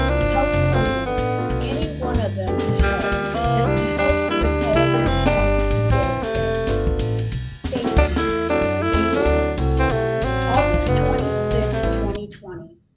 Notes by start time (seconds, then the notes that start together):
Already playing: C2 E3 A#3 C4 D4 E4 A#4
0.08 F3 D4, ride
0.21 G1, kick, ride
0.53 F1, kick, hi-hat pedal, ride
0.73 F3 A3 B3 C4 D4 F4, ride
0.85 G1, kick, ride
1.06 D3 B3
1.18 A1, kick, hi-hat pedal, ride
1.38 A3 B3 D4 F4
1.50 B1, kick, ride
1.61 snare
1.71 snare
1.82 D2, kick, hi-hat pedal, ride
2.02 A3 B3 D4 F4
2.14 G2, kick, ride
2.47 F2 A3 B3 D4 G4, hi-hat pedal
2.58 snare
2.69 floor tom
2.79 E2 A#2 G3, kick, crash
2.99 A#2 G3, muted upright bass stroke, snare
3.12 D2, kick, hi-hat pedal, ride
3.23 snare
3.32 E3 A#3, snare, ride
3.44 C2, kick, ride
3.64 G3 A#3 D4 E4
3.77 D2, kick, hi-hat pedal, ride
3.97 G3 D4, snare
4.09 E2, kick, ride
4.28 G3 A#3 D4 E4
4.41 D2 G3 D4, kick, hi-hat pedal, ride
4.61 snare, ride
4.73 C2 G3 E4, kick, ride
4.93 G3 A#3 D4 G4
5.06 F1 E3 C4, kick, hi-hat pedal, ride
5.25 G3 A#3 D4 G4, snare, ride
5.38 G1
5.58 snare
5.70 A1, kick, hi-hat pedal, ride
5.90 E3 C4, kick, ride
6.03 A#1, kick, ride
6.22 C3 A3, muted upright bass stroke, snare
6.34 E1, kick, hi-hat pedal, ride
6.54 ride
6.67 G1 A3 B3 D4 F4, kick, snare, ride
6.87 kick
6.99 A1, kick, hi-hat pedal, ride
7.19 ride
7.32 B1, kick, ride
7.52 muted upright bass stroke
7.64 E2, snare, hi-hat pedal
7.75 snare
7.84 A3 C4 E4 F#4, snare
7.97 D2 F#3 D4, kick, crash
8.16 A3 E4, snare, ride
8.29 E2, hi-hat pedal
8.49 F#3 A3 C4 D4 E4 F#4, ride
8.61 F#2, kick, ride
8.82 A3 E4
8.93 E2 A3 C4 E4 A4, kick, hi-hat pedal, ride
9.12 F#3 D4, snare, ride
9.25 D2, kick, ride
9.57 C2 A3 C4 E4 F#4, kick, hi-hat pedal, ride
9.77 E3 C4, ride
9.89 B1 C3 A3, kick, ride
10.21 A1 F#3 C4, kick, hi-hat pedal, ride
10.42 ride
10.54 G1 F3 D4, kick, snare, ride
10.74 kick, ride
10.85 F1 D3 A3 B3 D4 F4, kick, hi-hat pedal, ride
11.06 ride
11.18 E1 B2 G#3, kick, ride
11.51 B1, kick, hi-hat pedal, ride
11.61 snare
11.71 C3 A3, snare, ride
11.83 A1 G3 B3 C4 E4, kick, ride